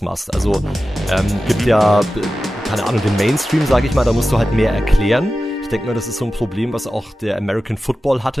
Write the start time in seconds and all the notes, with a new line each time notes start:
0.33 G1 D4 G4 A#4, kick, snare, closed hi-hat, riser
0.54 closed hi-hat
0.75 G1, kick, closed hi-hat
0.96 snare, closed hi-hat
1.07 shaker
1.17 G1, kick, snare, closed hi-hat
1.29 shaker
1.39 G#1
1.50 snare, closed hi-hat, shaker
1.60 kick, closed hi-hat
1.71 G1
1.81 G2, snare, closed hi-hat
2.02 F4, kick, snare, closed hi-hat
2.23 C2, snare, closed hi-hat
2.44 kick, snare, closed hi-hat
2.65 A#1, snare, closed hi-hat
2.76 shaker
2.86 kick, snare, closed hi-hat
2.98 A#1, snare
3.07 snare
3.19 snare, closed hi-hat, shaker
3.29 kick, snare, closed hi-hat
3.40 snare, shaker
3.50 snare, closed hi-hat
3.61 snare
3.71 G1 D4 G4 A#4, kick, snare
3.92 G1, kick, crash